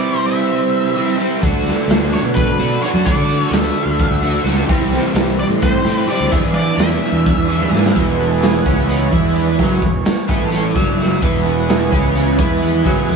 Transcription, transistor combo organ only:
0.00 1.40 C4 medium
0.00 1.40 E4 medium
0.00 1.40 B4 medium
1.41 4.65 D4 medium
1.41 4.65 F#4 medium
1.41 4.65 A4 medium
4.67 6.30 C4 medium
4.67 7.91 E4 medium
4.67 6.30 B5 medium
6.31 7.93 D4 medium
6.31 7.93 G#4 medium
7.98 9.56 E3 soft
7.98 9.56 G#3 soft
7.98 9.56 B3 medium
8.19 8.43 A4 medium
8.41 8.63 G#4 loud
8.63 9.07 F#4 medium
9.11 9.35 E4 medium
9.33 9.58 D4 medium
9.60 9.90 E3 medium
9.60 9.91 G#3 soft
9.60 9.91 B3 medium
9.60 10.25 C#4 medium
10.29 10.50 E3 soft
10.29 10.50 G#3 soft
10.29 10.51 B3 medium
10.49 10.72 C#4 medium
10.74 10.99 D4 medium
10.97 11.46 E4 loud
11.22 12.81 E3 medium
11.22 12.82 G#3 soft
11.22 12.83 B3 medium
11.45 11.69 F#4 medium
11.69 12.12 G#4 medium
12.84 13.16 E3 medium
12.84 13.16 G#3 soft
12.84 13.16 B3 medium
12.84 13.16 G#4 medium

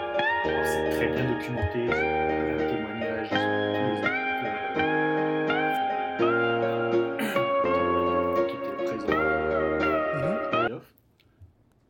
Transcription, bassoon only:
0.44 1.38 D#2 medium
1.88 2.81 D#2 medium
3.32 4.11 G#2 medium
4.76 5.69 D#3 medium
6.20 7.13 A#2 medium
7.63 8.43 F2 medium
9.08 10.01 D#2 medium
10.52 10.68 A#2 medium

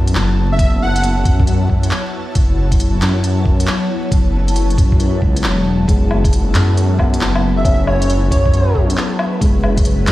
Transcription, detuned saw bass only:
0.00 0.14 F#2 loud
0.15 0.58 F#1 loud
0.59 1.24 F#1 loud
1.25 1.91 F#2 loud
2.36 3.01 F#1 medium
3.02 3.67 F#2 loud
4.12 4.77 F#1 loud
4.78 5.21 F#2 loud
5.22 5.45 C#2 medium
5.44 5.87 E1 medium
5.88 6.54 F#1 loud
6.55 7.20 F#2 loud
7.21 7.64 F#1 loud
7.65 8.30 F#1 medium
8.31 8.96 F#2 loud
9.41 10.07 F#1 medium
10.08 10.12 F#2 loud

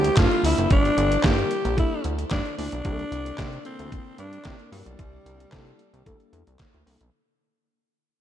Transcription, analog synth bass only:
0.00 0.10 D2 medium
0.17 0.28 G2 loud
0.43 0.54 D2 medium
0.58 0.67 F#1 medium
0.71 0.91 G1 loud
0.97 1.17 G1 loud
1.24 1.44 G2 loud
1.65 1.85 A#1 loud
2.05 2.25 D2 loud
2.31 2.42 G2 loud
2.58 2.69 D2 medium
2.73 2.82 B1 medium
2.85 3.05 C2 loud
3.12 3.32 C2 loud
3.39 3.59 C3 loud
3.79 3.99 D2 medium
4.18 4.39 G2 medium
4.45 4.56 C3 loud
4.72 4.83 G2 medium
4.86 4.96 B1 loud
4.99 5.19 C2 loud
5.26 5.46 C2 loud
5.53 5.73 C3 loud
5.93 6.03 C2 loud
6.06 6.17 D2 medium
6.33 6.43 E2 loud
6.47 6.57 C2 medium
6.74 6.84 D2 medium
6.86 6.97 C2 loud
7.01 7.10 B1 loud

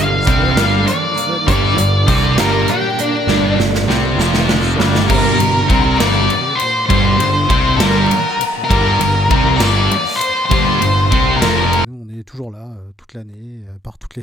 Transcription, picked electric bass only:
0.00 0.25 G1 medium
0.27 0.55 C2 medium
0.56 0.85 G1 loud
1.48 1.76 G1 loud
1.77 2.05 G1 medium
2.08 2.36 C2 medium
2.37 2.65 G1 loud
3.27 3.56 G1 loud
3.58 3.86 G1 medium
3.88 4.16 C2 loud
4.17 4.74 F1 loud
4.78 5.07 G1 loud
5.09 5.37 G1 medium
5.39 5.67 G1 medium
5.70 5.98 C2 loud
6.00 6.28 G1 loud
6.90 7.17 G1 loud
7.18 7.47 G1 medium
7.50 7.77 C2 loud
7.78 8.07 G1 loud
8.70 8.98 G1 medium
9.00 9.28 G1 medium
9.31 9.59 C2 medium
9.60 9.88 G1 loud
10.51 10.79 G1 loud
10.81 11.09 G1 medium
11.12 11.40 C2 medium
11.41 11.85 F1 loud

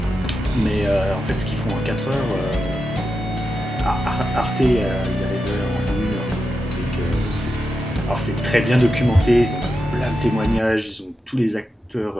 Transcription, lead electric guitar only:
1.70 2.13 B4 medium
2.13 2.51 D5 medium
2.54 2.97 E5 loud
2.97 3.36 F#5 loud
3.38 4.66 F#5 loud
4.63 5.05 E5 medium
5.05 5.48 D5 medium
5.47 6.26 B4 medium
8.39 8.80 D5 medium
8.80 9.22 E5 medium
9.22 9.63 F#5 loud
9.63 10.01 A5 loud
10.05 10.59 A5 loud

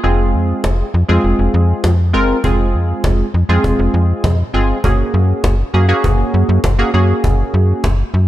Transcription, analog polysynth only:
0.03 0.86 G#3 medium
0.03 0.86 C4 medium
0.03 0.86 F4 medium
0.03 0.86 G#4 medium
1.08 1.91 G#3 medium
1.08 1.91 C4 medium
1.08 1.91 F4 medium
1.08 1.91 G#4 loud
2.13 2.37 G#3 loud
2.13 2.37 C4 medium
2.13 2.37 F4 medium
2.13 2.38 A#4 loud
2.44 3.26 G#3 medium
2.44 3.26 C4 medium
2.44 3.26 F4 medium
2.44 3.26 G#4 medium
3.49 4.31 G#3 loud
3.49 4.31 C4 medium
3.49 4.31 F4 medium
3.49 4.31 G#4 loud
4.54 4.77 G#3 medium
4.54 4.77 C4 medium
4.54 4.78 F4 medium
4.54 4.78 G#4 loud
4.84 5.54 A#3 medium
4.84 5.55 C#4 medium
4.84 5.55 F#4 medium
4.84 5.55 G#4 medium
5.74 5.86 A#3 medium
5.74 5.86 C#4 medium
5.74 5.86 F#4 medium
5.74 5.86 G#4 medium
5.88 6.59 A#3 loud
5.88 6.59 C#4 medium
5.88 6.59 F#4 medium
5.88 6.59 G#4 loud
6.79 6.91 A#3 medium
6.79 6.91 C#4 medium
6.79 6.91 F#4 medium
6.79 6.91 G#4 loud
6.94 7.88 A#3 medium
6.94 7.88 C#4 medium
6.94 7.88 F#4 medium
6.94 7.88 G#4 loud

